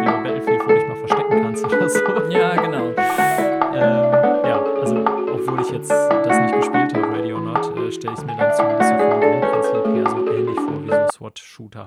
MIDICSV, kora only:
0, 0, Header, 1, 2, 480
1, 0, Start_track
1, 0, Tempo, 415800
1, 810, Time_signature, 12, 3, 24, 8
1, 12820, End_track
2, 0, Start_track
2, 0, Title_t, "Kora"
2, 0, Program_c, 0, 46
2, 0, Note_on_c, 0, 66, 82
2, 0, Note_on_c, 0, 69, 92
2, 71, Note_on_c, 0, 64, 85
2, 540, Note_off_c, 0, 69, 0
2, 544, Note_on_c, 0, 69, 85
2, 793, Note_off_c, 0, 69, 0
2, 798, Note_on_c, 0, 69, 87
2, 1271, Note_on_c, 0, 68, 82
2, 1340, Note_off_c, 0, 69, 0
2, 1514, Note_on_c, 0, 69, 87
2, 1516, Note_off_c, 0, 66, 0
2, 1583, Note_off_c, 0, 68, 0
2, 1880, Note_off_c, 0, 64, 0
2, 1987, Note_on_c, 0, 71, 85
2, 2244, Note_off_c, 0, 71, 0
2, 2248, Note_on_c, 0, 71, 92
2, 2703, Note_off_c, 0, 69, 0
2, 2708, Note_on_c, 0, 69, 85
2, 2963, Note_on_c, 0, 64, 80
2, 3433, Note_on_c, 0, 66, 78
2, 3667, Note_off_c, 0, 66, 0
2, 3668, Note_off_c, 0, 71, 0
2, 3672, Note_on_c, 0, 66, 86
2, 3898, Note_off_c, 0, 64, 0
2, 3903, Note_on_c, 0, 64, 85
2, 4229, Note_off_c, 0, 69, 0
2, 4397, Note_on_c, 0, 62, 82
2, 4755, Note_off_c, 0, 62, 0
2, 4760, Note_on_c, 0, 62, 67
2, 4885, Note_on_c, 0, 59, 73
2, 4954, Note_off_c, 0, 59, 0
2, 5123, Note_on_c, 0, 61, 70
2, 5192, Note_off_c, 0, 62, 0
2, 5359, Note_off_c, 0, 66, 0
2, 5712, Note_off_c, 0, 64, 0
2, 6809, Note_on_c, 0, 62, 84
2, 6878, Note_off_c, 0, 61, 0
2, 7046, Note_on_c, 0, 64, 79
2, 7266, Note_on_c, 0, 66, 88
2, 7534, Note_on_c, 0, 68, 92
2, 7603, Note_off_c, 0, 68, 0
2, 7777, Note_off_c, 0, 66, 0
2, 7782, Note_on_c, 0, 66, 89
2, 7851, Note_off_c, 0, 66, 0
2, 8014, Note_off_c, 0, 64, 0
2, 8018, Note_on_c, 0, 64, 84
2, 8748, Note_off_c, 0, 62, 0
2, 9704, Note_on_c, 0, 62, 77
2, 9827, Note_off_c, 0, 64, 0
2, 9911, Note_on_c, 0, 64, 73
2, 10159, Note_on_c, 0, 66, 92
2, 10381, Note_on_c, 0, 68, 95
2, 10637, Note_on_c, 0, 69, 94
2, 10707, Note_off_c, 0, 68, 0
2, 10877, Note_on_c, 0, 61, 79
2, 10947, Note_off_c, 0, 62, 0
2, 11720, Note_off_c, 0, 64, 0
2, 11847, Note_off_c, 0, 66, 0
2, 12159, Note_off_c, 0, 69, 0
2, 12600, Note_on_c, 0, 62, 77
2, 12669, Note_off_c, 0, 61, 0
2, 12820, Note_off_c, 0, 62, 0
2, 12820, End_track
0, 0, End_of_file